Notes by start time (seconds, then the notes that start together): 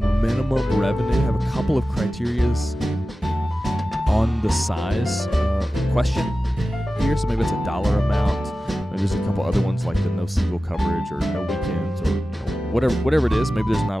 Already playing: E1 G3 D4 F#4
0.01 D5
0.27 G1 G3 D4 E4 B4, snare, hi-hat pedal
0.56 B4, snare
0.66 A1 E3 G3 B3 G#4
0.70 C#4 E4 A4, brush sweep, snare
0.98 A4
1.11 B1 E3 G3 C#4 E4 A4, snare, hi-hat pedal
1.40 snare
1.53 C#2 E3 G3 C#4 E4 A4, brush sweep, snare
1.96 E2 E3 G3 C#4 E4 A4, snare, hi-hat pedal
2.24 snare
2.37 D2 D3 F#3 A3 D4 F#4, brush sweep, snare
2.80 F#2 D3 F#3 A3 D4 F#4, snare, hi-hat pedal
3.08 muted upright bass stroke, snare
3.22 E2 D3 F#3 A3 D4 F#4 A5, brush sweep, snare
3.51 B5
3.64 F#2 D3 F#3 A3 D4 F#4 A5, snare, hi-hat pedal
3.78 mid tom
3.91 A5, muted upright bass stroke, mid tom
4.06 D2 D3 A3 C4 F#4 A4, brush sweep, kick, snare, crash
4.44 D3 A5
4.49 E2 A3 C4 F#4 A4 A#5, snare, hi-hat pedal
4.76 E3 F#3 C4, snare
4.90 F#2 D3 A3 C4 F#4 A4, brush sweep, snare
5.05 F5
5.19 D5
5.28 D3 C#5
5.32 D2 A3 C4 F#4 A4 D5, snare, hi-hat pedal
5.60 snare
5.74 C2 C3 E3 A3 C4 E4 A4, brush sweep, snare
6.12 C3 A3 A5
6.16 B1 E3 E4 A4 A#5, snare, hi-hat pedal
6.44 snare
6.57 A1 C3 E3 A3 E4 A4, brush sweep, snare
6.72 F5
6.87 D5
6.96 C3 E3 A3 E4 G#4
7.00 G1 A4, snare, hi-hat pedal
7.28 snare
7.38 D3 E3 F#3 B3 G#5
7.42 D2 B3 F#4 A4 A5, brush sweep, snare
7.83 C2 D3 F#3 B3 F#4 A4 E5, snare, hi-hat pedal
7.99 D5
8.12 A4 D5, snare
8.25 D2 D3 F#3 B3 F#4 A4, brush sweep, snare
8.68 F#2 D3 F#3 B3 F#4 A4, snare, hi-hat pedal
8.97 snare
9.09 G2 G3 A3 B3 D4 A4, brush sweep, snare
9.52 B2 G3 B3 D4 A4, snare, hi-hat pedal
9.80 snare
9.94 G2 G3 A3 B3 D4 A4, brush sweep, snare
10.36 E2 G3 B3 D4 A4, snare, hi-hat pedal
10.74 D2 G#5
10.78 D3 G3 C4 D4 G4 A5, brush sweep, snare
11.19 E2 D3 G3 C4 D4 G4 E5, snare, hi-hat pedal
11.35 D5
11.48 E3 G3 C4 G4 C5, snare
11.62 F#2 D3 G3 C4 D4 G4, brush sweep, snare
12.04 E2 D3 G3 C4 D4 G4, snare, hi-hat pedal
12.33 snare
12.46 D2 D3 F3 A3 B3 D4 G4, brush sweep, snare
12.88 D2 D3 F3 B3 D4 G4, snare, hi-hat pedal
13.17 snare
13.27 B1 D3 F3 C#6
13.31 B3 D4 G4 D6, brush sweep, snare
13.59 B5
13.72 A1 D3 F3 B3 D4 G4 A5, snare, hi-hat pedal